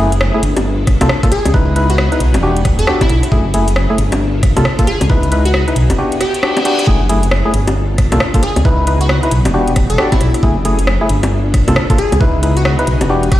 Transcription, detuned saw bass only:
Already playing: F#1
0.43 G1
0.57 G1
1.01 C2
1.46 C#2
1.54 C#2
2.21 B1
2.34 E1
2.65 D1
2.79 E1
3.10 B1
3.32 F#1
3.98 G1
4.12 G1
4.57 C2
5.01 C#2
5.10 C#2
5.76 B1
5.90 E1
6.87 F#1
7.54 G1
7.68 G1
8.12 C2
8.57 C#2
8.65 C#2
9.32 B1
9.46 E1
9.76 D1
9.90 E1
10.21 B1
10.43 F#1
11.10 G1
11.23 G1
11.68 C2
12.12 C#2
12.21 C#2
12.87 B1
13.01 E1
13.32 E1

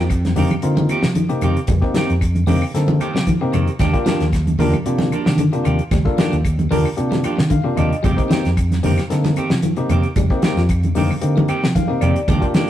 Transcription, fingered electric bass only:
Already playing: F2
0.37 F2
0.63 D3
0.90 muted fingered electric bass stroke
1.04 F3
1.42 F2
1.68 F2
1.95 muted fingered electric bass stroke
2.09 F2
2.47 F2
2.74 D3
3.00 muted fingered electric bass stroke
3.14 F3
3.54 F2
3.79 D#2
4.07 muted fingered electric bass stroke
4.20 D#2
4.59 D#2
4.86 C3
5.12 muted fingered electric bass stroke
5.27 D#3
5.65 D#2
5.91 D#2
6.18 muted fingered electric bass stroke
6.32 D#2
6.71 D#2
6.98 C3
7.25 muted fingered electric bass stroke
7.39 D#3
7.78 D#2
8.04 F2
8.32 muted fingered electric bass stroke
8.45 F2
8.84 F2
9.11 D3
9.38 muted fingered electric bass stroke
9.50 F3
9.90 F2
10.16 F2
10.43 muted fingered electric bass stroke
10.56 F2
10.95 F2
11.22 D3
11.49 muted fingered electric bass stroke
11.63 F3
12.02 F2
12.28 D#2
12.55 muted fingered electric bass stroke

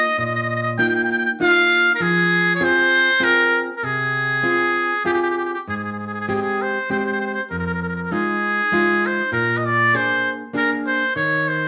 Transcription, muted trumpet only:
Already playing: D#5
0.19 D#5
0.26 D#5
0.35 D#5
0.43 D#5
0.49 D#5
0.55 D#5
0.63 D#5
0.78 G5
0.89 G5
0.95 G5
1.04 G5
1.12 G5
1.18 G5
1.25 G5
1.42 F5
1.95 A#4
2.02 G#4
2.55 C#5
2.64 C5
3.24 A#4
3.76 A#4
3.84 G#4
5.06 G4
5.13 G4
5.22 G4
5.30 G4
5.38 G4
5.45 G4
5.54 G4
5.69 G#4
5.77 G#4
5.84 G#4
5.92 G#4
5.99 G#4
6.07 G#4
6.13 G#4
6.21 G#4
6.28 G#4
6.35 G#4
6.42 G#4
6.62 C5
6.92 C5
6.99 C5
7.06 C5
7.13 C5
7.21 C5
7.26 C5
7.34 C5
7.51 A#4
7.59 A#4
7.67 A#4
7.74 A#4
7.83 A#4
7.88 A#4
7.96 A#4
8.04 A#4
8.12 G#4
9.06 C5
9.33 A#4
9.57 D#5
9.66 D5
9.96 C5
10.57 A#4
10.87 C5
11.16 C#5
11.49 C5

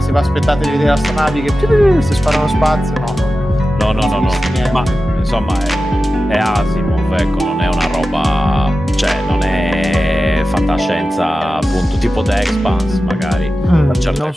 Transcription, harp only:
Already playing: A3 F#4 A4 B4 C#5 F#5 A5 C#6
0.22 B4 B5
0.64 A4 A5
0.85 F#4 F#5
1.49 C#5 C#6
1.91 B4 B5
2.33 A4 A5
2.54 G4 G5
2.75 F#4 F#5
3.17 C#5 C#6
3.60 B4 B5
4.02 A4 A5
4.23 F#4 F#5
4.87 C#5 C#6
5.29 B4 B5
5.72 A4 A5
5.92 G4 G5
6.13 F#4 F#5
6.55 C#5 C#6
6.97 B4 B5
7.40 A4 A5
7.61 G4 G5
8.24 C#5 C#6
8.67 B4 B5
9.09 A4 A5
9.30 G4 G5
9.51 F#4 F#5
9.94 C#5 C#6
10.36 B4 B5
10.78 A4 A5
10.99 G4 G5
11.62 C#4 C#5
12.05 B3 B4
12.47 A3 A4
12.68 G3 G4
12.90 F#3 F#4
13.31 C#4 C#5
13.74 B3 B4
14.16 A4

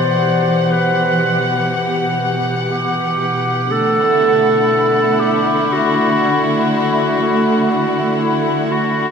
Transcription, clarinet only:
Already playing: C5
0.71 B4
2.71 G4
3.71 A4
5.19 G4
5.73 F#4
6.72 F#4
8.21 E4
8.72 F#4

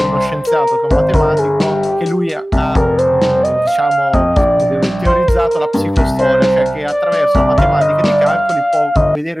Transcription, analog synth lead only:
Already playing: C5
0.47 A#4
0.92 C5
1.15 A#4
1.38 G#4
1.61 G4
2.77 A#4
2.98 C5
3.43 D#5
3.66 F5
4.13 D#5
4.36 D5
5.06 C5
5.28 A#4
6.19 C5
6.90 D5
7.58 F5
7.81 D#5
8.04 D5
8.27 F5
8.96 D#5

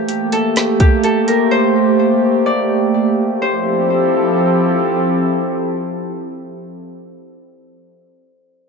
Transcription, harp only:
Already playing: G4 E5
0.33 A4
0.80 G4
1.04 A4
1.28 A#4
1.51 C5
2.46 D5
3.42 C5

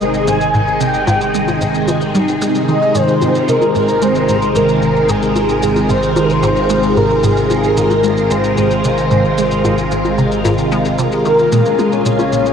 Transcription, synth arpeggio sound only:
0.00 G#3
0.27 G#2
0.54 G#2
0.81 C3
1.08 G#2
1.34 G#3
1.61 G#2
1.88 G#2
2.15 G3
2.42 G#3
2.68 D#3
2.95 G#2
3.22 G#2
3.48 C3
3.75 G#2
4.02 G#3
4.29 G#2
4.56 G#2
4.82 C3
5.09 G#2
5.36 G#3
5.63 G#2
5.90 G#2
6.16 C3
6.43 G#2
6.70 G#3
6.97 G#2
7.24 G#2
7.50 C3
7.77 G#2
8.04 G#3
8.31 G#2
8.57 G#2
8.84 C3
9.11 G#2
9.38 G#3
9.65 G#2
9.91 G#2
10.18 C3
10.45 G#2
10.72 G#3
10.99 C3
11.25 D#3
11.52 A#2
11.79 A#3
12.06 A#2
12.32 A#2

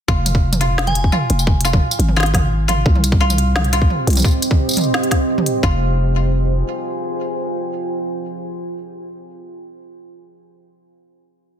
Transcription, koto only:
0.08 F4
0.61 F4
1.12 F4
1.65 F4
2.16 F4
2.68 F4
3.21 F4
3.73 F4
5.63 F4

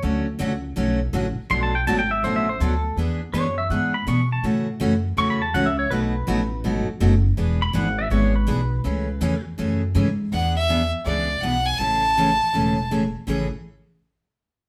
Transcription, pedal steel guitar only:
1.51 C6
1.63 A5
1.75 G5
1.87 A5
1.99 G5
2.11 E5
2.24 C5
2.36 E5
2.49 C5
2.61 A4
3.34 C#5
3.58 E5
3.71 F#5
3.94 B5
4.08 C#6
4.32 A5
5.18 C#6
5.30 B5
5.42 A5
5.54 F#5
5.66 E5
5.79 C#5
5.91 B4
6.02 B4
7.62 B5
7.75 F#5
7.99 E5
8.11 C#5
8.36 B4

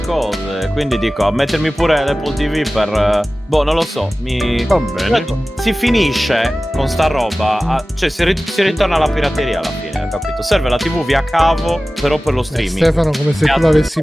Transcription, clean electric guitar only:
Already playing: B4
0.33 E5
0.92 D5
1.80 B4
1.99 G4
4.41 D5
4.71 C5
5.59 G4
5.88 B4
6.46 E5
9.38 E5
9.96 F#5
10.25 E5
10.83 B4
11.41 D5
11.83 C5
13.45 B4

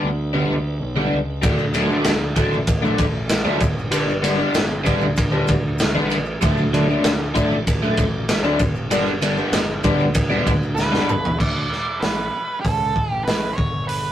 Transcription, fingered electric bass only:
0.03 D2
0.50 D2
0.80 B1
1.12 C#2
1.43 D2
2.06 D2
2.52 A1
2.99 A1
3.45 D2
3.61 G1
4.55 G1
5.01 D2
5.49 D2
5.95 A1
6.42 D2
7.04 D2
7.50 A1
7.98 A1
8.42 D2
8.60 G1
9.52 G1
9.98 D2
10.46 D2
10.92 G1
11.40 D2
12.02 A1
12.65 C#2
13.11 A1
13.58 G1

